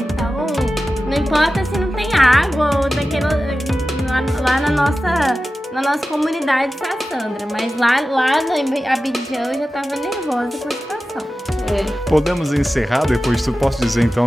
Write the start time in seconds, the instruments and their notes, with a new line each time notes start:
Already playing: synth pluck F#3 G#3, analog synth pad F#3 C#4 G#4
0.00 synth pluck A3, grand piano D5
0.09 808-style bass F#1, kick, closed hi-hat
0.19 synth pluck G#3, grand piano C#5, kick, closed hi-hat
0.38 synth pluck F#3, grand piano B4
0.48 closed hi-hat
0.54 808-style bass F#1, synth pluck C#3, grand piano A4, kick, closed hi-hat
0.61 closed hi-hat
0.68 closed hi-hat
0.77 synth pluck F#3, snare, closed hi-hat
0.87 808-style bass F#1, grand piano A4, kick, closed hi-hat
0.96 synth pluck G#3, closed hi-hat
1.07 grand piano G#4
1.16 808-style bass F#1, synth pluck A3, kick, closed hi-hat
1.26 grand piano C#5, closed hi-hat
1.35 grand piano B4, snare, closed hi-hat
1.46 closed hi-hat
1.55 808-style bass F#2, synth pluck A3, kick, closed hi-hat
1.65 closed hi-hat
1.74 808-style bass F#1, synth pluck G#3, kick, closed hi-hat
1.94 synth pluck F#3, grand piano A4
2.04 closed hi-hat
2.10 808-style bass D2, brass ensemble F#2 A2 D3, synth pluck D3, analog synth pad F#3 D4 A4, grand piano A4, kick, closed hi-hat
2.17 closed hi-hat
2.24 closed hi-hat
2.33 808-style bass D2, synth pluck F#3, grand piano B4, kick, closed hi-hat
2.43 closed hi-hat
2.52 synth pluck A3, grand piano C#5, closed hi-hat
2.72 808-style bass D2, synth pluck D4, grand piano D5, kick, closed hi-hat
2.82 closed hi-hat
2.91 snare, closed hi-hat
3.02 closed hi-hat
3.11 synth pluck D4, grand piano E5, closed hi-hat
3.21 808-style bass D2, kick, closed hi-hat
3.30 synth pluck A3, grand piano D5, kick, closed hi-hat
3.50 synth pluck F#3, grand piano C#5
3.60 closed hi-hat
3.66 808-style bass D2, synth pluck D3, grand piano B4, kick, closed hi-hat
3.73 closed hi-hat
3.79 closed hi-hat
3.89 synth pluck F#3, snare, closed hi-hat
3.99 808-style bass D2, grand piano B4, kick, closed hi-hat
4.08 synth pluck A3, closed hi-hat
4.18 grand piano A4
4.28 808-style bass D2, synth pluck D4, kick, open hi-hat
4.38 grand piano C#5, closed hi-hat
4.47 grand piano B4, snare, closed hi-hat
4.58 closed hi-hat
4.67 808-style bass D3, synth pluck D4, grand piano G#4, kick, closed hi-hat
4.77 closed hi-hat
4.86 808-style bass D2, synth pluck A3, grand piano A4, kick, closed hi-hat
4.96 closed hi-hat
5.06 synth pluck F#3, grand piano B4
5.16 closed hi-hat
5.22 grand piano F#4, closed hi-hat
5.25 closed hi-hat
5.29 closed hi-hat
5.35 closed hi-hat
5.45 grand piano A4, closed hi-hat
5.55 closed hi-hat
5.64 grand piano B4, closed hi-hat
5.83 grand piano C#5, closed hi-hat
5.94 closed hi-hat
6.03 snare, closed hi-hat
6.13 closed hi-hat
6.22 grand piano D5, closed hi-hat
6.33 closed hi-hat
6.42 grand piano C#5, closed hi-hat
6.62 grand piano B4
6.72 closed hi-hat
6.78 grand piano A4, closed hi-hat
6.84 closed hi-hat
6.91 closed hi-hat
7.00 snare, closed hi-hat
7.11 grand piano A4, closed hi-hat
7.20 closed hi-hat
7.30 grand piano G#4
7.39 closed hi-hat
7.50 grand piano C#5, closed hi-hat
7.59 grand piano B4, snare, closed hi-hat
7.69 closed hi-hat
7.78 closed hi-hat
7.89 closed hi-hat
7.98 closed hi-hat
8.17 grand piano A4
8.28 closed hi-hat
8.34 grand piano A4, closed hi-hat
8.40 closed hi-hat
8.47 closed hi-hat
8.56 grand piano B4, closed hi-hat
8.67 closed hi-hat
8.76 grand piano C#5, closed hi-hat
8.95 grand piano D5, closed hi-hat
9.06 closed hi-hat
9.15 snare, closed hi-hat
9.25 closed hi-hat
9.34 grand piano E5, closed hi-hat
9.45 closed hi-hat
9.53 grand piano D5, closed hi-hat
9.74 grand piano C#5
9.84 closed hi-hat
9.90 grand piano B4, closed hi-hat
9.96 closed hi-hat
10.03 closed hi-hat
10.12 snare, closed hi-hat
10.23 grand piano B4, closed hi-hat
10.32 closed hi-hat
10.42 grand piano A4
10.51 open hi-hat
10.61 grand piano C#5, closed hi-hat
10.71 grand piano B4, snare, closed hi-hat
10.81 closed hi-hat
10.90 grand piano G#4, closed hi-hat
11.00 closed hi-hat
11.09 grand piano A4, closed hi-hat
11.20 closed hi-hat
11.29 grand piano B4
11.39 closed hi-hat
11.45 808-style bass F#1, grand piano F#4, kick, closed hi-hat
11.52 closed hi-hat
11.59 closed hi-hat
11.68 808-style bass F#1, grand piano A4, kick, closed hi-hat
11.78 closed hi-hat
11.87 grand piano B4, closed hi-hat
12.06 808-style bass F#1, grand piano C#5, kick, closed hi-hat
12.17 closed hi-hat
12.26 snare, closed hi-hat
12.37 closed hi-hat
12.46 grand piano D5, closed hi-hat
12.56 808-style bass F#1, kick, closed hi-hat
12.65 grand piano C#5, kick, closed hi-hat
12.85 grand piano B4
12.95 closed hi-hat
13.01 808-style bass F#1, grand piano A4, kick, closed hi-hat
13.08 closed hi-hat
13.15 closed hi-hat
13.24 snare, closed hi-hat
13.34 808-style bass F#1, grand piano A4, kick, closed hi-hat
13.43 closed hi-hat
13.54 grand piano G#4
13.63 808-style bass F#1, kick, closed hi-hat
13.73 grand piano C#5, closed hi-hat
13.82 grand piano B4, snare, closed hi-hat
13.93 closed hi-hat
14.02 808-style bass F#2, kick, closed hi-hat
14.12 closed hi-hat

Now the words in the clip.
Então, não importa se não tem água ou daquele, lá, lá na nossa. Na nossa comunidade Sassandra, mas lá, lá no Abidjan eu já estava nervosa com a situação. É. Podemos encerrar depois de tudo? Posso dizer então